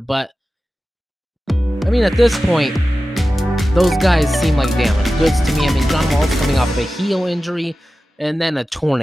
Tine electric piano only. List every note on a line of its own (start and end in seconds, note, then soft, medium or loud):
1.48 2.29 G3 medium
1.48 2.29 D4 medium
1.48 2.30 F#4 medium
1.52 2.31 B4 medium
2.32 3.13 B2 medium
2.32 3.13 A3 medium
2.32 3.14 D4 medium
2.36 3.15 C#5 medium
3.15 3.96 G3 medium
3.15 3.97 D4 medium
3.15 3.99 B4 medium
3.15 3.98 F#5 medium
3.99 4.80 B2 medium
3.99 4.81 A3 medium
3.99 4.82 D4 medium
3.99 4.82 C#6 medium
4.83 5.64 E3 medium
4.83 5.65 B3 medium
4.83 5.66 G4 medium
4.87 5.66 D5 medium
5.67 6.48 F#3 medium
5.67 6.49 C#4 medium
5.67 6.50 A4 medium
5.71 6.50 E5 medium
6.50 6.67 B2 medium
6.50 6.68 A3 medium
6.54 6.70 D4 medium
6.54 6.71 C#5 medium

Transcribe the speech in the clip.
But I mean, at this point, those guys seem like damaged goods to me. I mean, John Wall's coming off a heel injury and then a torn